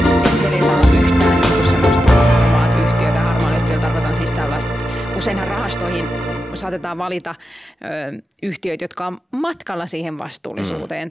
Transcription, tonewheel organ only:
0, 0, Header, 1, 2, 480
1, 0, Start_track
1, 0, Key_signature, -2, "major"
1, 0, Tempo, 568182
1, 703, Tempo, 621762
1, 1663, Time_signature, 4, 2, 24, 8
1, 1663, Tempo, 662252
1, 6301, End_track
2, 0, Start_track
2, 0, Title_t, "Tonewheel organ"
2, 0, Program_c, 0, 16
2, 0, Note_on_c, 0, 58, 56
2, 0, Note_on_c, 0, 62, 77
2, 0, Note_on_c, 0, 65, 76
2, 0, Note_on_c, 0, 70, 108
2, 93, Note_off_c, 0, 58, 0
2, 97, Note_off_c, 0, 62, 0
2, 182, Note_off_c, 0, 70, 0
2, 208, Note_on_c, 0, 70, 99
2, 443, Note_on_c, 0, 72, 72
2, 445, Note_off_c, 0, 70, 0
2, 515, Note_on_c, 0, 70, 102
2, 519, Note_off_c, 0, 72, 0
2, 674, Note_off_c, 0, 65, 0
2, 688, Note_off_c, 0, 70, 0
2, 706, Note_on_c, 0, 57, 57
2, 706, Note_on_c, 0, 69, 89
2, 709, Note_on_c, 0, 60, 61
2, 714, Note_on_c, 0, 65, 68
2, 1446, Note_off_c, 0, 69, 0
2, 1634, Note_off_c, 0, 57, 0
2, 1638, Note_off_c, 0, 60, 0
2, 1639, Note_off_c, 0, 65, 0
2, 1667, Note_on_c, 0, 53, 70
2, 1668, Note_on_c, 0, 58, 65
2, 1668, Note_on_c, 0, 62, 58
2, 1668, Note_on_c, 0, 69, 75
2, 4774, Note_off_c, 0, 53, 0
2, 4776, Note_off_c, 0, 58, 0
2, 4776, Note_off_c, 0, 62, 0
2, 4776, Note_off_c, 0, 69, 0
2, 6301, End_track
0, 0, End_of_file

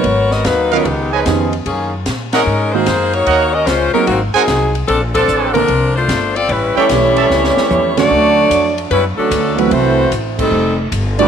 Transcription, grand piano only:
0, 0, Header, 1, 2, 480
1, 0, Start_track
1, 0, Tempo, 402955
1, 48, Time_signature, 4, 2, 24, 8
1, 13428, End_track
2, 0, Start_track
2, 0, Title_t, "Grand piano"
2, 0, Program_c, 0, 0
2, 856, Note_on_c, 0, 51, 53
2, 864, Note_on_c, 0, 59, 53
2, 870, Note_on_c, 0, 61, 50
2, 873, Note_on_c, 0, 65, 58
2, 998, Note_off_c, 0, 51, 0
2, 1002, Note_off_c, 0, 59, 0
2, 1005, Note_off_c, 0, 61, 0
2, 1006, Note_off_c, 0, 65, 0
2, 1498, Note_on_c, 0, 51, 54
2, 1504, Note_on_c, 0, 59, 54
2, 1513, Note_on_c, 0, 61, 50
2, 1517, Note_on_c, 0, 67, 55
2, 1784, Note_off_c, 0, 51, 0
2, 1787, Note_off_c, 0, 59, 0
2, 1791, Note_off_c, 0, 61, 0
2, 1794, Note_off_c, 0, 67, 0
2, 3259, Note_on_c, 0, 56, 57
2, 3260, Note_on_c, 0, 51, 62
2, 3266, Note_on_c, 0, 58, 59
2, 3276, Note_on_c, 0, 66, 66
2, 3401, Note_off_c, 0, 56, 0
2, 3402, Note_off_c, 0, 51, 0
2, 3405, Note_off_c, 0, 58, 0
2, 3410, Note_off_c, 0, 66, 0
2, 4695, Note_on_c, 0, 54, 58
2, 4700, Note_on_c, 0, 58, 55
2, 4708, Note_on_c, 0, 60, 54
2, 4711, Note_on_c, 0, 68, 64
2, 4840, Note_off_c, 0, 54, 0
2, 4843, Note_off_c, 0, 58, 0
2, 4846, Note_off_c, 0, 60, 0
2, 4848, Note_off_c, 0, 68, 0
2, 6606, Note_on_c, 0, 50, 61
2, 6614, Note_on_c, 0, 58, 56
2, 6615, Note_on_c, 0, 60, 57
2, 6630, Note_on_c, 0, 69, 68
2, 6755, Note_off_c, 0, 50, 0
2, 6759, Note_off_c, 0, 58, 0
2, 6760, Note_off_c, 0, 60, 0
2, 6767, Note_off_c, 0, 69, 0
2, 8223, Note_on_c, 0, 52, 52
2, 8229, Note_on_c, 0, 57, 52
2, 8237, Note_on_c, 0, 61, 46
2, 8242, Note_on_c, 0, 67, 60
2, 8507, Note_off_c, 0, 52, 0
2, 8510, Note_off_c, 0, 57, 0
2, 8514, Note_off_c, 0, 61, 0
2, 8516, Note_off_c, 0, 67, 0
2, 9494, Note_on_c, 0, 50, 65
2, 9503, Note_on_c, 0, 57, 57
2, 9506, Note_on_c, 0, 61, 56
2, 9513, Note_on_c, 0, 66, 68
2, 9638, Note_off_c, 0, 50, 0
2, 9642, Note_off_c, 0, 57, 0
2, 9644, Note_off_c, 0, 61, 0
2, 9647, Note_off_c, 0, 66, 0
2, 11408, Note_on_c, 0, 52, 62
2, 11411, Note_on_c, 0, 54, 62
2, 11414, Note_on_c, 0, 57, 62
2, 11418, Note_on_c, 0, 60, 53
2, 11425, Note_on_c, 0, 66, 73
2, 11553, Note_off_c, 0, 52, 0
2, 11555, Note_off_c, 0, 54, 0
2, 11557, Note_off_c, 0, 57, 0
2, 11559, Note_off_c, 0, 60, 0
2, 11562, Note_off_c, 0, 66, 0
2, 13329, Note_on_c, 0, 52, 59
2, 13329, Note_on_c, 0, 55, 59
2, 13336, Note_on_c, 0, 57, 61
2, 13342, Note_on_c, 0, 62, 54
2, 13348, Note_on_c, 0, 66, 67
2, 13428, Note_off_c, 0, 52, 0
2, 13428, Note_off_c, 0, 55, 0
2, 13428, Note_off_c, 0, 57, 0
2, 13428, Note_off_c, 0, 62, 0
2, 13428, Note_off_c, 0, 66, 0
2, 13428, End_track
0, 0, End_of_file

